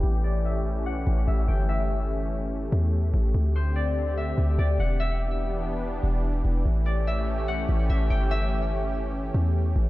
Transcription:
Already playing: E3 G4 E5
0.03 A1 A3 C#4
0.24 D5
0.45 E5
0.86 B1 F#5
1.07 A1
1.27 A1 E5
1.48 G1 G5
1.69 E5
2.72 E2
3.14 A1
3.34 D2 D3 C4 G4
3.56 C5
3.76 D5
4.17 E5
4.38 D2
4.59 D2 D5
4.79 E1 F#5
5.00 E3 B3 D4 E5
6.03 E1
6.45 E1
6.65 A1 A3 C#4 G4
6.86 D5
7.07 E5
7.48 B1 F#5
7.69 A1
7.90 A1 E5
8.10 G1 G5
8.31 E5
9.34 E2
9.76 A1

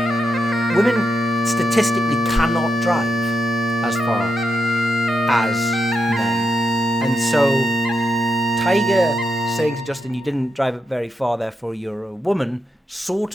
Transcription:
Already playing: A#2 A#3
0.06 F5
0.10 D5
0.19 D5 D#5
0.34 C5 D5
0.52 A#4
0.70 C5
0.74 A#4
0.96 D5
3.95 F5
4.00 D#5
4.20 F5
4.37 G5
4.43 F5
5.08 D#5
5.29 F5
5.73 G5
5.92 G#5 A#5
6.13 A#5 C6
7.02 A#5 C6
7.85 C6
7.90 A#5
9.18 A#5 C6

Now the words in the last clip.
women statistically cannot drive as far as men, and so Tiger saying to Justin, "You didn't drive it very far, therefore you're a woman," sort